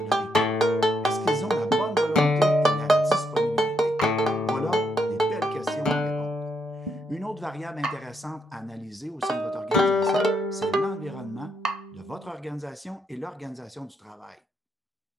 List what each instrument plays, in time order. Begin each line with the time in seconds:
Already playing: koto A2
0.12 shamisen G4
0.35 koto A2, shamisen A4, taiko rim
0.61 shamisen A#4
0.83 shamisen A4
1.05 shamisen G4
1.27 shamisen A4
1.51 shamisen A#4
1.71 shamisen A4, taiko high
1.97 shamisen A#4
2.16 koto D3, shamisen D5, taiko high
2.42 shamisen D#5
2.65 shamisen D5
2.90 shamisen D#5
3.11 shamisen D5
3.36 shamisen A#4
3.58 shamisen A4
3.79 shamisen A#4
3.99 koto A2, taiko rim
4.04 shamisen A4
4.18 shamisen A4
4.26 shamisen G4
4.49 shamisen G4
4.73 shamisen A4
4.97 shamisen A#4
5.20 shamisen A4
5.42 shamisen G4
5.67 shamisen D#4
5.85 koto D3, taiko high
5.91 shamisen D4
6.87 taiko high
7.85 taiko rim
9.23 shamisen G4
9.30 shamisen D#4
9.71 koto G3, shamisen A4
9.76 shamisen G4, taiko high
10.02 shamisen A#5
10.07 shamisen G5 A5
10.14 shamisen D5 D#5
10.20 shamisen A#4
10.25 shamisen A4
10.62 shamisen A4
10.74 shamisen G4
11.65 taiko rim